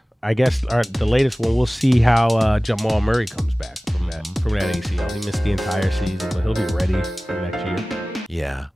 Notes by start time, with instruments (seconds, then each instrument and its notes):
0.46 kick, closed hi-hat, tambourine
0.59 closed hi-hat
0.70 tambourine
0.83 closed hi-hat
0.94 kick, snare, closed hi-hat, tambourine
1.08 closed hi-hat
1.19 tambourine
1.32 closed hi-hat
1.43 kick, closed hi-hat, open hi-hat
1.68 tambourine
1.81 closed hi-hat
1.92 kick, snare, closed hi-hat, tambourine
2.05 snare
2.16 tambourine
2.30 closed hi-hat
2.41 kick, closed hi-hat, tambourine
2.65 tambourine
2.79 closed hi-hat
2.90 kick, snare, closed hi-hat, tambourine
3.14 tambourine
3.27 closed hi-hat
3.38 kick, closed hi-hat, tambourine
3.63 tambourine
3.76 closed hi-hat
3.87 kick, snare, closed hi-hat, tambourine
4.12 tambourine
4.25 closed hi-hat
4.36 kick, closed hi-hat, tambourine
4.49 closed hi-hat
4.60 grand piano G#3 D#4 F#4 G#4 C5, tambourine
4.74 closed hi-hat, tambourine, high conga
4.84 kick, snare, closed hi-hat, tambourine
4.98 grand piano G#3 D#4 F#4 G#4 C5, closed hi-hat
5.09 tambourine
5.22 closed hi-hat, tambourine
5.33 grand piano G#3 D#4 F#4 G#4 C5, kick, closed hi-hat, open hi-hat
5.47 high conga
5.58 grand piano G#3 D#4 F#4 G#4 C5, open hi-hat, tambourine
5.71 closed hi-hat, tambourine
5.82 grand piano F3 D#4 F#4 G#4 C5, kick, snare, closed hi-hat, tambourine
5.96 snare
6.06 tambourine, high conga
6.20 grand piano F3 D#4 F4 A4 D#5, closed hi-hat, tambourine
6.31 kick, closed hi-hat, tambourine
6.55 grand piano F3 D#4 F4 A4 C5, tambourine
6.68 kick, closed hi-hat, tambourine, high conga
6.80 kick, snare, closed hi-hat, tambourine
6.93 grand piano F3 D#4 F4 A4 C5
7.04 tambourine
7.18 closed hi-hat, tambourine
7.29 grand piano F3 D#4 F4 A4 C5, swell
7.53 grand piano F3 D#4 F4 A4 F5
7.66 grand piano F3 D#4 F4 A4 F5
7.77 snare
7.91 grand piano F3 D#4 F4 A4 C5, snare
8.15 snare